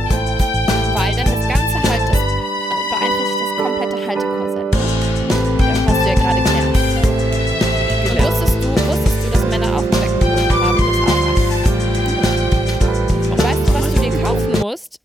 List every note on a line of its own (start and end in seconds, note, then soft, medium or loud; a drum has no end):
0.00 0.13 B3 medium
0.00 0.13 F4 medium
0.00 0.14 A4 medium
0.00 0.13 D5 medium
0.00 0.12 A5 loud
0.10 0.35 A1 medium
0.10 0.61 A3 medium
0.10 0.61 E4 medium
0.10 0.61 C5 medium
0.10 1.27 G5 loud
0.10 kick loud
0.10 closed hi-hat medium
0.10 shaker medium
0.26 shaker medium
0.39 kick medium
0.39 closed hi-hat medium
0.39 shaker soft
0.54 0.66 A1 medium
0.54 shaker soft
0.67 0.92 A1 medium
0.67 1.18 A3 medium
0.67 1.19 E4 medium
0.67 1.19 G4 medium
0.67 snare loud
0.67 closed hi-hat medium
0.67 shaker medium
0.84 shaker soft
0.96 1.21 A1 medium
0.96 closed hi-hat medium
0.96 shaker soft
1.13 shaker soft
1.26 1.50 A1 medium
1.26 1.76 A3 medium
1.26 1.77 E4 medium
1.26 1.77 D5 medium
1.26 2.14 A5 loud
1.26 kick medium
1.26 closed hi-hat medium
1.26 shaker medium
1.41 shaker medium
1.55 1.79 A1 medium
1.55 kick medium
1.55 closed hi-hat medium
1.55 shaker soft
1.69 closed hi-hat soft
1.69 shaker soft
1.83 2.08 A1 medium
1.83 2.13 A3 medium
1.83 2.13 E4 medium
1.83 2.13 C5 medium
1.83 snare medium
1.83 closed hi-hat medium
1.83 shaker medium
1.99 shaker soft
2.13 2.37 G1 medium
2.13 2.88 G3 medium
2.13 2.89 D4 medium
2.13 2.89 B4 medium
2.13 2.41 B5 medium
2.13 kick medium
2.13 closed hi-hat medium
2.28 shaker medium
2.42 4.40 B5 loud
3.00 3.50 G3 medium
3.00 3.51 D4 medium
3.00 3.51 B4 medium
3.58 4.08 G3 medium
3.58 4.08 D4 medium
3.58 4.08 A4 medium
4.15 4.65 G3 medium
4.15 4.65 D4 medium
4.15 4.66 B4 medium
4.73 5.20 A1 medium
4.73 5.56 A2 medium
4.73 8.16 C3 medium
4.73 5.56 E3 medium
4.73 5.23 A3 medium
4.73 8.16 C4 medium
4.73 5.23 G4 medium
4.73 5.23 C5 medium
4.73 kick loud
4.73 crash loud
4.73 shaker medium
4.88 shaker medium
5.01 ride medium
5.01 shaker medium
5.16 shaker soft
5.30 5.55 A1 medium
5.30 5.80 A3 medium
5.30 5.81 G4 medium
5.30 5.81 B4 loud
5.30 snare loud
5.30 ride medium
5.30 shaker medium
5.44 ride soft
5.44 shaker soft
5.59 5.83 A1 medium
5.59 5.87 G5 medium
5.59 kick medium
5.59 ride medium
5.59 shaker soft
5.74 snare soft
5.74 shaker medium
5.88 6.12 A1 medium
5.88 6.38 A3 medium
5.88 6.39 G4 medium
5.88 6.39 C5 medium
5.88 6.16 A5 loud
5.88 kick medium
5.88 ride medium
5.88 shaker medium
6.02 shaker medium
6.16 6.41 A1 medium
6.16 6.71 A5 loud
6.16 kick medium
6.16 ride medium
6.16 shaker soft
6.30 shaker soft
6.46 6.70 D2 medium
6.46 6.96 A3 medium
6.46 6.97 G4 medium
6.46 6.97 C5 medium
6.46 snare loud
6.46 ride medium
6.46 shaker medium
6.61 shaker medium
6.74 6.99 G#1 medium
6.74 6.95 G5 medium
6.74 kick medium
6.74 open hi-hat medium
6.74 ride medium
6.74 shaker soft
6.90 shaker medium
6.97 7.04 F5 medium
7.03 7.51 A1 loud
7.03 7.87 A2 medium
7.03 7.87 E3 medium
7.03 7.54 A3 medium
7.03 7.54 G4 medium
7.03 7.54 C5 medium
7.03 8.77 E5 loud
7.03 kick loud
7.03 hi-hat pedal medium
7.03 ride medium
7.03 shaker medium
7.19 shaker medium
7.32 ride medium
7.32 shaker medium
7.47 shaker medium
7.61 7.85 A1 loud
7.61 8.12 A3 medium
7.61 8.12 G4 medium
7.61 8.12 C5 medium
7.61 snare loud
7.61 ride medium
7.61 shaker medium
7.76 shaker soft
7.90 8.14 A1 loud
7.90 ride medium
7.90 shaker soft
8.05 snare soft
8.05 shaker medium
8.19 8.43 A1 medium
8.19 8.69 A3 medium
8.19 8.69 G4 medium
8.19 8.70 B4 medium
8.19 kick medium
8.19 ride medium
8.19 shaker medium
8.34 shaker medium
8.48 8.72 A1 medium
8.48 9.05 E3 medium
8.48 9.05 E4 medium
8.48 kick medium
8.48 ride medium
8.48 shaker medium
8.62 ride medium
8.62 shaker soft
8.76 9.01 D2 loud
8.76 9.27 A3 medium
8.76 9.27 G4 medium
8.76 9.27 D5 medium
8.76 snare loud
8.76 ride medium
8.76 shaker medium
8.92 shaker medium
9.06 9.30 G#1 medium
9.06 kick medium
9.06 open hi-hat medium
9.06 ride medium
9.06 shaker medium
9.21 shaker soft
9.34 9.82 A1 medium
9.34 10.17 A2 medium
9.34 12.77 F3 medium
9.34 9.85 G3 medium
9.34 12.77 F4 loud
9.34 9.85 F4 medium
9.34 9.41 B4 medium
9.34 kick loud
9.34 hi-hat pedal medium
9.34 ride medium
9.34 shaker medium
9.42 9.88 C5 loud
9.51 shaker medium
9.64 ride medium
9.64 shaker medium
9.78 shaker medium
9.92 10.16 A1 loud
9.92 10.42 G3 medium
9.92 10.42 F4 medium
9.92 10.43 C5 loud
9.92 snare loud
9.92 ride medium
9.92 shaker medium
10.07 ride soft
10.07 shaker soft
10.21 10.45 A1 loud
10.21 10.49 G5 loud
10.21 kick medium
10.21 ride medium
10.21 shaker soft
10.36 snare soft
10.36 shaker soft
10.49 10.74 A1 medium
10.49 11.00 G3 medium
10.49 11.00 F4 medium
10.49 11.00 B4 medium
10.49 10.79 D6 loud
10.49 kick medium
10.49 ride medium
10.49 shaker medium
10.65 shaker soft
10.78 11.03 A1 medium
10.78 11.48 C6 loud
10.78 kick medium
10.78 ride medium
10.78 shaker medium
10.93 ride soft
10.93 shaker soft
11.07 11.32 D2 medium
11.07 11.58 G3 medium
11.07 11.58 F4 medium
11.07 11.58 C5 medium
11.07 snare loud
11.07 ride medium
11.07 shaker medium
11.22 shaker medium
11.35 11.61 G#1 medium
11.35 kick medium
11.35 open hi-hat medium
11.35 ride medium
11.35 shaker medium
11.51 11.66 A5 medium
11.51 shaker medium
11.65 12.13 A1 loud
11.65 12.49 A2 medium
11.65 12.16 G3 medium
11.65 12.16 F4 medium
11.65 12.16 G4 medium
11.65 13.39 G5 medium
11.65 kick loud
11.65 hi-hat pedal medium
11.65 ride medium
11.65 shaker medium
11.80 shaker medium
11.95 ride medium
11.95 shaker medium
12.08 shaker medium
12.23 12.47 A1 loud
12.23 12.73 G3 medium
12.23 12.74 F4 medium
12.23 12.74 C5 medium
12.23 snare medium
12.23 ride medium
12.23 shaker medium
12.37 ride soft
12.37 shaker soft
12.51 12.76 A1 medium
12.51 kick medium
12.51 ride medium
12.51 shaker soft
12.66 snare soft
12.66 shaker medium
12.80 13.05 A1 loud
12.80 13.31 G3 medium
12.80 13.31 F4 medium
12.80 12.88 A4 medium
12.80 kick medium
12.80 ride medium
12.80 shaker medium
12.88 13.34 B4 medium
12.94 shaker medium
13.08 13.34 A1 loud
13.08 13.67 G3 medium
13.08 13.67 G4 medium
13.08 kick medium
13.08 ride medium
13.08 shaker soft
13.22 ride soft
13.22 shaker soft
13.38 13.62 D2 medium
13.38 13.89 G3 medium
13.38 13.89 F4 medium
13.38 13.89 A4 loud
13.38 snare medium
13.38 ride medium
13.38 shaker medium
13.52 shaker medium
13.66 13.91 G#1 medium
13.66 kick medium
13.66 open hi-hat medium
13.66 ride medium
13.66 shaker medium
13.81 shaker soft
13.95 14.44 A1 loud
13.95 14.62 A2 medium
13.95 14.62 E3 medium
13.95 14.46 A3 medium
13.95 14.62 A3 medium
13.95 14.47 G4 medium
13.95 14.62 A4 medium
13.95 14.47 C5 loud
13.95 kick loud
13.95 hi-hat pedal medium
13.95 ride medium
13.95 shaker medium
14.11 shaker medium
14.25 ride medium
14.25 shaker soft
14.39 shaker soft
14.53 14.62 A1 medium
14.53 14.62 A3 medium
14.53 14.62 G4 medium
14.53 14.62 C5 medium
14.53 snare loud
14.53 ride medium
14.53 shaker medium